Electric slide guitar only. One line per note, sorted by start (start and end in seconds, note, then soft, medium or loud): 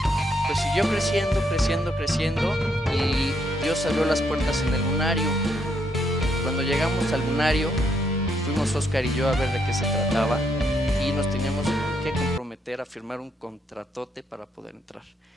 0.04 0.21 A#5 medium
0.18 0.29 G5 medium
0.32 0.55 A#5 medium
0.44 0.51 G5 medium
0.58 0.82 F5 medium
0.84 2.33 D5 medium
2.38 2.84 A#4 medium
2.87 3.14 A4 medium
3.14 3.65 A#4 medium
3.63 3.90 D5 medium
3.91 4.37 D5 medium
4.42 5.16 A#4 medium
5.18 5.73 A#4 medium
5.73 5.94 A4 medium
5.95 6.21 A4 medium
6.21 6.69 A#4 medium
6.73 8.24 A#4 medium
9.33 9.85 G5 loud
9.83 10.10 D5 medium
10.11 10.59 D5 medium
10.61 11.34 D5 medium
11.67 12.16 A#4 loud
12.16 12.38 A4 medium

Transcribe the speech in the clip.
pues siguió creciendo, creciendo, creciendo y Dios abrió las puertas en el lunario. Cuando llegamos al lunario, fuimos Oscar y yo a ver de qué se trataba y nos teníamos que comprometer a firmar un contratote para poder entrar.